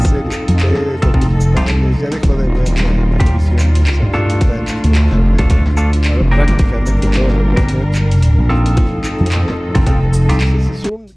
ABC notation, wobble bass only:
X:1
M:4/4
L:1/16
Q:"Swing 16ths" 1/4=110
K:Fmix
V:1 name="Wobble bass" clef=bass
z3 F,,2 z8 z3 | E,,,3 E,,,4 z8 z | z3 D,,2 F,,,2 z6 F,,,2 G,,, | G,,,3 G,,,4 z8 z |
z3 F,,2 z8 z3 |]